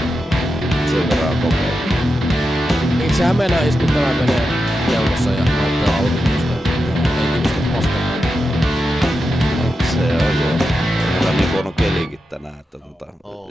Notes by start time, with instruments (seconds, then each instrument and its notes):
Already playing: pipe organ E3 B3 E4 G4
0.02 fingered electric bass E1, distorted electric guitar E2 B2
0.32 fingered electric bass E1, distorted electric guitar E2 B2, kick, crash
0.43 fingered electric bass E1, distorted electric guitar E2 B2
0.62 fingered electric bass E1, distorted electric guitar E2 B2
0.71 fingered electric bass D2, distorted electric guitar D3 A3 D4, kick, crash
1.02 fingered electric bass E1, distorted electric guitar E2 B2
1.11 fingered electric bass E1, distorted electric guitar E2 B2, kick, snare, crash
1.20 fingered electric bass E1, distorted electric guitar E2 B2
1.31 fingered electric bass E1, distorted electric guitar E2 B2
1.41 fingered electric bass E1, distorted electric guitar E2 B2
1.51 fingered electric bass G1, distorted electric guitar G2 D3 G3, kick, crash
1.82 muted distorted electric guitar stroke, muted fingered electric bass stroke
1.90 fingered electric bass E1, distorted electric guitar E2 B2, kick, crash
2.01 fingered electric bass E1, distorted electric guitar E2 B2
2.21 fingered electric bass E1, distorted electric guitar E2 B2
2.30 fingered electric bass D2, pipe organ D3 A3 D5, distorted electric guitar D3 A3 D4, kick, crash
2.69 fingered electric bass E2, distorted electric guitar E3 B3, pipe organ E3 B3 G4, kick, snare, crash
2.80 fingered electric bass E1, distorted electric guitar E2 B2
2.90 fingered electric bass E1, distorted electric guitar E2 B2
3.00 fingered electric bass E1, distorted electric guitar E2 B2
3.09 fingered electric bass D2, distorted electric guitar D3 A3, kick, crash
3.19 fingered electric bass E1, distorted electric guitar E2 B2
3.49 fingered electric bass E1, distorted electric guitar E2 B2, kick, crash
3.59 fingered electric bass E1, distorted electric guitar E2 B2
3.80 fingered electric bass E1, distorted electric guitar E2 B2
3.88 fingered electric bass D2, distorted electric guitar D3 A3 D4, kick, crash
4.18 fingered electric bass E1, distorted electric guitar E2 B2
4.27 fingered electric bass F#1, distorted electric guitar F#2 C#3, snare, crash
4.38 fingered electric bass E1, distorted electric guitar E2 B2, kick
4.48 fingered electric bass A1, distorted electric guitar A2 E3 A3
4.67 crash
4.78 fingered electric bass E1, distorted electric guitar E2 B2
4.87 fingered electric bass A1, distorted electric guitar A2 E3, snare
4.97 fingered electric bass D2, distorted electric guitar D3 A3
5.06 fingered electric bass E1, distorted electric guitar E2 B2, kick, crash
5.17 fingered electric bass E1, distorted electric guitar E2 B2
5.37 fingered electric bass E1, distorted electric guitar E2 B2
5.47 fingered electric bass D2, distorted electric guitar D3 A3 D4, pipe organ D3 A3 D5, kick, crash
5.86 fingered electric bass E2, distorted electric guitar E3 B3, pipe organ E3 B3 G4, kick, snare, crash
5.96 fingered electric bass E1, distorted electric guitar E2 B2
6.07 fingered electric bass E1, distorted electric guitar E2 B2
6.18 fingered electric bass E1, distorted electric guitar E2 B2
6.26 fingered electric bass D2, distorted electric guitar D3 A3, kick, crash
6.36 fingered electric bass E1, distorted electric guitar E2 B2
6.65 fingered electric bass E1, distorted electric guitar E2 B2, kick, crash
6.76 fingered electric bass E1, distorted electric guitar E2 B2
6.96 fingered electric bass E1, distorted electric guitar E2 B2
7.05 fingered electric bass D2, distorted electric guitar D3 A3 D4, kick, crash
7.35 fingered electric bass E1, distorted electric guitar E2 B2
7.44 fingered electric bass E1, distorted electric guitar E2 B2, kick, snare, crash
7.55 fingered electric bass E1, distorted electric guitar E2 B2
7.64 fingered electric bass E1, distorted electric guitar E2 B2
7.74 fingered electric bass E1, distorted electric guitar E2 B2
7.84 fingered electric bass G1, distorted electric guitar G2 D3 G3, kick, crash
8.15 muted fingered electric bass stroke, muted distorted electric guitar stroke
8.23 fingered electric bass E1, distorted electric guitar E2 B2, kick, crash
8.33 fingered electric bass E1, distorted electric guitar E2 B2
8.53 fingered electric bass E1, distorted electric guitar E2 B2
8.62 fingered electric bass D2, distorted electric guitar D3 A3 D4, pipe organ D3 A3 E4 D5, kick, crash
9.01 fingered electric bass E2, distorted electric guitar E3 B3, pipe organ E3 B3 G4, kick, snare, crash
9.11 fingered electric bass E1, distorted electric guitar E2 B2
9.21 fingered electric bass E1, distorted electric guitar E2 B2
9.30 fingered electric bass E1, distorted electric guitar E2 B2
9.40 fingered electric bass D2, distorted electric guitar D3 A3, kick, crash
9.50 fingered electric bass E1, distorted electric guitar E2 B2
9.80 fingered electric bass E1, distorted electric guitar E2 B2, kick, crash
9.90 fingered electric bass E1, distorted electric guitar E2 B2
10.10 fingered electric bass E1, distorted electric guitar E2 B2
10.19 fingered electric bass D2, distorted electric guitar D3 A3 D4, kick, crash
10.48 fingered electric bass E1, distorted electric guitar E2 B2
10.59 fingered electric bass F#1, distorted electric guitar F#2 C#3, snare, crash
10.69 fingered electric bass E1, distorted electric guitar E2 B2, kick
10.79 fingered electric bass A1, distorted electric guitar A2 E3 A3
11.00 crash
11.09 fingered electric bass E1, distorted electric guitar E2 B2
11.19 fingered electric bass A1, distorted electric guitar A2 E3, snare
11.29 fingered electric bass D2, distorted electric guitar D3 A3
11.39 fingered electric bass E1, distorted electric guitar E2 B2 E3, pipe organ E3 B3 E4 G4, kick, snare
11.78 fingered electric bass E1, distorted electric guitar E2 B2 E3, kick, crash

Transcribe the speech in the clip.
Joo. Et sen verran on kokemusta. Itsehän meinaa istua tänään vene keulassa ja nauttia auringosta ja Joo. ei kiinnosta paskan vertaa, tuleeko kalaa vai ei. No se on joo. Ja meillä on niin huono kelikin tänään, että tota, Oo.